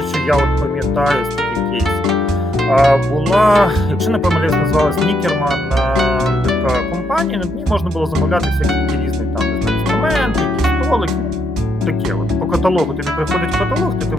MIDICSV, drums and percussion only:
0, 0, Header, 1, 2, 480
1, 0, Start_track
1, 0, Key_signature, 2, "major"
1, 0, Tempo, 488202
1, 813, Time_signature, 4, 2, 24, 8
1, 13937, End_track
2, 0, Start_track
2, 0, Title_t, "Drums"
2, 83, Note_on_c, 9, 42, 27
2, 181, Note_off_c, 9, 42, 0
2, 322, Note_on_c, 9, 37, 57
2, 322, Note_on_c, 9, 42, 37
2, 421, Note_off_c, 9, 37, 0
2, 421, Note_off_c, 9, 42, 0
2, 562, Note_on_c, 9, 42, 28
2, 566, Note_on_c, 9, 36, 23
2, 660, Note_off_c, 9, 42, 0
2, 664, Note_off_c, 9, 36, 0
2, 804, Note_on_c, 9, 42, 44
2, 807, Note_on_c, 9, 36, 56
2, 902, Note_off_c, 9, 42, 0
2, 905, Note_off_c, 9, 36, 0
2, 1044, Note_on_c, 9, 37, 55
2, 1044, Note_on_c, 9, 42, 26
2, 1143, Note_off_c, 9, 37, 0
2, 1143, Note_off_c, 9, 42, 0
2, 1283, Note_on_c, 9, 42, 43
2, 1381, Note_off_c, 9, 42, 0
2, 1525, Note_on_c, 9, 42, 29
2, 1527, Note_on_c, 9, 36, 21
2, 1623, Note_off_c, 9, 42, 0
2, 1625, Note_off_c, 9, 36, 0
2, 1765, Note_on_c, 9, 42, 42
2, 1767, Note_on_c, 9, 36, 50
2, 1863, Note_off_c, 9, 42, 0
2, 1866, Note_off_c, 9, 36, 0
2, 2007, Note_on_c, 9, 37, 57
2, 2007, Note_on_c, 9, 42, 27
2, 2105, Note_off_c, 9, 37, 0
2, 2105, Note_off_c, 9, 42, 0
2, 2247, Note_on_c, 9, 42, 44
2, 2345, Note_off_c, 9, 42, 0
2, 2489, Note_on_c, 9, 36, 24
2, 2489, Note_on_c, 9, 42, 27
2, 2587, Note_off_c, 9, 42, 0
2, 2588, Note_off_c, 9, 36, 0
2, 2730, Note_on_c, 9, 36, 52
2, 2731, Note_on_c, 9, 37, 54
2, 2731, Note_on_c, 9, 42, 41
2, 2828, Note_off_c, 9, 36, 0
2, 2829, Note_off_c, 9, 37, 0
2, 2829, Note_off_c, 9, 42, 0
2, 2973, Note_on_c, 9, 42, 26
2, 3072, Note_off_c, 9, 42, 0
2, 3206, Note_on_c, 9, 37, 56
2, 3206, Note_on_c, 9, 42, 43
2, 3304, Note_off_c, 9, 37, 0
2, 3304, Note_off_c, 9, 42, 0
2, 3447, Note_on_c, 9, 42, 24
2, 3448, Note_on_c, 9, 36, 21
2, 3546, Note_off_c, 9, 36, 0
2, 3546, Note_off_c, 9, 42, 0
2, 3689, Note_on_c, 9, 36, 47
2, 3690, Note_on_c, 9, 42, 37
2, 3787, Note_off_c, 9, 36, 0
2, 3788, Note_off_c, 9, 42, 0
2, 3929, Note_on_c, 9, 42, 27
2, 4027, Note_off_c, 9, 42, 0
2, 4169, Note_on_c, 9, 37, 52
2, 4169, Note_on_c, 9, 42, 36
2, 4267, Note_off_c, 9, 37, 0
2, 4267, Note_off_c, 9, 42, 0
2, 4410, Note_on_c, 9, 36, 25
2, 4410, Note_on_c, 9, 42, 28
2, 4508, Note_off_c, 9, 36, 0
2, 4508, Note_off_c, 9, 42, 0
2, 4651, Note_on_c, 9, 36, 58
2, 4651, Note_on_c, 9, 42, 40
2, 4749, Note_off_c, 9, 36, 0
2, 4750, Note_off_c, 9, 42, 0
2, 4892, Note_on_c, 9, 37, 58
2, 4892, Note_on_c, 9, 42, 26
2, 4990, Note_off_c, 9, 37, 0
2, 4990, Note_off_c, 9, 42, 0
2, 5135, Note_on_c, 9, 42, 44
2, 5233, Note_off_c, 9, 42, 0
2, 5373, Note_on_c, 9, 36, 23
2, 5376, Note_on_c, 9, 42, 25
2, 5471, Note_off_c, 9, 36, 0
2, 5474, Note_off_c, 9, 42, 0
2, 5613, Note_on_c, 9, 36, 53
2, 5615, Note_on_c, 9, 42, 39
2, 5711, Note_off_c, 9, 36, 0
2, 5713, Note_off_c, 9, 42, 0
2, 5856, Note_on_c, 9, 37, 59
2, 5856, Note_on_c, 9, 42, 28
2, 5954, Note_off_c, 9, 37, 0
2, 5954, Note_off_c, 9, 42, 0
2, 6094, Note_on_c, 9, 42, 44
2, 6192, Note_off_c, 9, 42, 0
2, 6333, Note_on_c, 9, 36, 25
2, 6333, Note_on_c, 9, 42, 31
2, 6431, Note_off_c, 9, 42, 0
2, 6432, Note_off_c, 9, 36, 0
2, 6574, Note_on_c, 9, 36, 59
2, 6575, Note_on_c, 9, 37, 56
2, 6575, Note_on_c, 9, 42, 42
2, 6673, Note_off_c, 9, 36, 0
2, 6673, Note_off_c, 9, 37, 0
2, 6673, Note_off_c, 9, 42, 0
2, 6818, Note_on_c, 9, 42, 26
2, 6917, Note_off_c, 9, 42, 0
2, 7058, Note_on_c, 9, 37, 60
2, 7058, Note_on_c, 9, 42, 46
2, 7156, Note_off_c, 9, 37, 0
2, 7156, Note_off_c, 9, 42, 0
2, 7295, Note_on_c, 9, 36, 24
2, 7300, Note_on_c, 9, 42, 27
2, 7394, Note_off_c, 9, 36, 0
2, 7399, Note_off_c, 9, 42, 0
2, 7536, Note_on_c, 9, 36, 54
2, 7536, Note_on_c, 9, 42, 42
2, 7634, Note_off_c, 9, 36, 0
2, 7634, Note_off_c, 9, 42, 0
2, 7777, Note_on_c, 9, 42, 27
2, 7876, Note_off_c, 9, 42, 0
2, 8015, Note_on_c, 9, 37, 59
2, 8015, Note_on_c, 9, 42, 40
2, 8113, Note_off_c, 9, 37, 0
2, 8113, Note_off_c, 9, 42, 0
2, 8254, Note_on_c, 9, 36, 27
2, 8256, Note_on_c, 9, 42, 26
2, 8353, Note_off_c, 9, 36, 0
2, 8354, Note_off_c, 9, 42, 0
2, 8492, Note_on_c, 9, 42, 42
2, 8494, Note_on_c, 9, 36, 54
2, 8590, Note_off_c, 9, 42, 0
2, 8593, Note_off_c, 9, 36, 0
2, 8737, Note_on_c, 9, 37, 59
2, 8737, Note_on_c, 9, 42, 27
2, 8835, Note_off_c, 9, 37, 0
2, 8835, Note_off_c, 9, 42, 0
2, 8977, Note_on_c, 9, 42, 40
2, 9076, Note_off_c, 9, 42, 0
2, 9213, Note_on_c, 9, 36, 22
2, 9216, Note_on_c, 9, 42, 26
2, 9311, Note_off_c, 9, 36, 0
2, 9314, Note_off_c, 9, 42, 0
2, 9453, Note_on_c, 9, 36, 53
2, 9454, Note_on_c, 9, 42, 39
2, 9551, Note_off_c, 9, 36, 0
2, 9552, Note_off_c, 9, 42, 0
2, 9693, Note_on_c, 9, 37, 62
2, 9693, Note_on_c, 9, 42, 29
2, 9791, Note_off_c, 9, 37, 0
2, 9791, Note_off_c, 9, 42, 0
2, 9932, Note_on_c, 9, 42, 46
2, 10030, Note_off_c, 9, 42, 0
2, 10168, Note_on_c, 9, 42, 30
2, 10169, Note_on_c, 9, 36, 25
2, 10266, Note_off_c, 9, 42, 0
2, 10268, Note_off_c, 9, 36, 0
2, 10407, Note_on_c, 9, 37, 58
2, 10407, Note_on_c, 9, 42, 47
2, 10409, Note_on_c, 9, 36, 61
2, 10506, Note_off_c, 9, 37, 0
2, 10506, Note_off_c, 9, 42, 0
2, 10507, Note_off_c, 9, 36, 0
2, 10647, Note_on_c, 9, 42, 30
2, 10745, Note_off_c, 9, 42, 0
2, 10890, Note_on_c, 9, 37, 58
2, 10890, Note_on_c, 9, 42, 46
2, 10988, Note_off_c, 9, 37, 0
2, 10988, Note_off_c, 9, 42, 0
2, 11128, Note_on_c, 9, 36, 23
2, 11131, Note_on_c, 9, 42, 26
2, 11227, Note_off_c, 9, 36, 0
2, 11229, Note_off_c, 9, 42, 0
2, 11368, Note_on_c, 9, 36, 52
2, 11368, Note_on_c, 9, 42, 41
2, 11466, Note_off_c, 9, 36, 0
2, 11467, Note_off_c, 9, 42, 0
2, 11611, Note_on_c, 9, 42, 30
2, 11709, Note_off_c, 9, 42, 0
2, 11846, Note_on_c, 9, 37, 63
2, 11846, Note_on_c, 9, 42, 44
2, 11944, Note_off_c, 9, 37, 0
2, 11944, Note_off_c, 9, 42, 0
2, 12085, Note_on_c, 9, 42, 29
2, 12087, Note_on_c, 9, 36, 26
2, 12183, Note_off_c, 9, 42, 0
2, 12185, Note_off_c, 9, 36, 0
2, 12327, Note_on_c, 9, 36, 54
2, 12327, Note_on_c, 9, 42, 53
2, 12425, Note_off_c, 9, 36, 0
2, 12425, Note_off_c, 9, 42, 0
2, 12568, Note_on_c, 9, 37, 55
2, 12568, Note_on_c, 9, 42, 37
2, 12666, Note_off_c, 9, 37, 0
2, 12666, Note_off_c, 9, 42, 0
2, 12806, Note_on_c, 9, 42, 41
2, 12904, Note_off_c, 9, 42, 0
2, 13047, Note_on_c, 9, 42, 43
2, 13048, Note_on_c, 9, 36, 20
2, 13145, Note_off_c, 9, 42, 0
2, 13146, Note_off_c, 9, 36, 0
2, 13288, Note_on_c, 9, 36, 49
2, 13288, Note_on_c, 9, 42, 54
2, 13386, Note_off_c, 9, 36, 0
2, 13386, Note_off_c, 9, 42, 0
2, 13531, Note_on_c, 9, 37, 58
2, 13531, Note_on_c, 9, 42, 47
2, 13629, Note_off_c, 9, 37, 0
2, 13629, Note_off_c, 9, 42, 0
2, 13770, Note_on_c, 9, 42, 43
2, 13869, Note_off_c, 9, 42, 0
2, 13937, End_track
0, 0, End_of_file